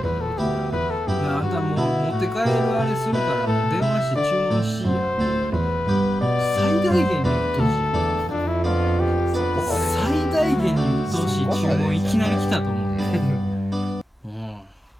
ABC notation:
X:1
M:4/4
L:1/16
Q:1/4=86
K:Em
V:1 name="Trumpet"
B A G2 B A G2 F2 E2 F2 G2 | [K:G] A2 B2 A2 e2 d3 z c4 | B4 d4 c2 B2 A4 | D E =F2 G2 B2 A2 G2 ^F E F2 |
F3 z G8- G2 z2 |]
V:2 name="Harpsichord"
z2 [B,E]4 [B,E]2 z2 [B,E]4 [B,E]2 | [K:G] z2 [CE]4 [CE]2 z2 [CA]4 [CA]2 | z2 [B,G]4 [B,G]2 z2 [A,D]4 [A,D]2 | z2 [B,D]4 [B,D]2 z2 C2 z2 [A,CD]2 |
z2 [B,D]4 [B,D]2 z2 [B,D]4 [B,D]2 |]
V:3 name="Harpsichord" clef=bass
E,,2 D,,2 E,,2 F,,2 G,,2 B,,2 A,,2 B,,2 | [K:G] C,2 B,,2 A,,2 C,2 D,2 A,,2 F,,2 D,,2 | E,,2 G,,2 B,,2 G,,2 F,,2 E,,2 D,,2 E,,2 | =F,,8 E,,4 D,,4 |
G,,12- G,,2 z2 |]
V:4 name="Cello" clef=bass
E,,2 D,,2 E,,2 F,,2 G,,2 B,,2 A,,2 B,,2 | [K:G] C,2 B,,2 A,,2 C,2 D,2 A,,2 F,,2 D,,2 | E,,2 G,,2 B,,2 G,,2 F,,2 E,,2 D,,2 E,,2 | =F,,8 E,,4 D,,4 |
G,,12- G,,2 z2 |]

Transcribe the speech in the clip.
言ってたら、まああんたもう持って帰るあれするから電話して注文しいやって言われて、最大限に鬱陶しいやんかいや、そこまでじゃ最大限に鬱陶しい注文いきなり来たと思って。うん。うん